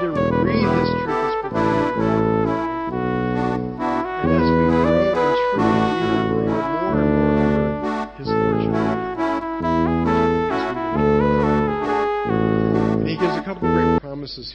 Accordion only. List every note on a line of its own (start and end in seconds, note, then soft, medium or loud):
0.61 0.83 B3 medium
0.61 0.83 E4 soft
0.61 0.83 G4 medium
1.07 1.29 B3 medium
1.07 1.29 E4 medium
1.07 1.29 G4 medium
1.53 1.89 A3 medium
1.53 1.89 D4 medium
1.53 1.90 E4 medium
1.97 2.19 A3 medium
1.97 2.19 C#4 medium
1.97 2.20 E4 medium
2.43 2.65 A3 medium
2.43 2.65 C#4 soft
2.43 2.65 E4 medium
3.33 3.56 B3 medium
3.33 3.56 D4 medium
3.33 3.56 F#4 medium
3.78 4.00 B3 medium
3.78 4.01 D4 medium
3.78 4.01 F#4 medium
4.66 4.89 B3 medium
4.66 4.89 E4 medium
4.66 4.89 G#4 medium
5.12 5.34 B3 medium
5.12 5.34 E4 medium
5.12 5.34 G#4 medium
5.57 5.93 A3 medium
5.57 5.92 D4 medium
5.57 5.93 F#4 medium
5.99 6.21 A3 medium
5.99 6.21 C#4 medium
5.99 6.22 E4 medium
6.45 6.66 A3 medium
6.45 6.66 C#4 medium
6.45 6.67 E4 medium
7.33 7.55 A3 medium
7.33 7.56 D4 medium
7.33 7.56 F#4 medium
7.81 8.03 A3 medium
7.81 8.03 D4 medium
7.81 8.03 F#4 medium
8.72 8.93 A3 medium
8.72 8.93 C#4 medium
8.72 8.93 E4 medium
9.17 9.38 A3 medium
9.17 9.38 C#4 medium
9.17 9.38 E4 medium
10.03 10.25 A3 medium
10.03 10.26 C#4 medium
10.03 10.25 E4 medium
10.49 10.70 A3 medium
10.49 10.70 C#4 medium
10.49 10.70 E4 medium
11.37 11.59 A3 medium
11.37 11.59 D4 soft
11.37 11.59 F#4 medium
11.81 12.03 A3 medium
11.81 12.03 D4 medium
11.81 12.04 F#4 medium
12.71 12.94 A3 medium
12.71 12.94 D4 soft
12.71 12.94 F#4 medium
13.17 13.39 A3 medium
13.17 13.39 D4 medium
13.17 13.39 F#4 medium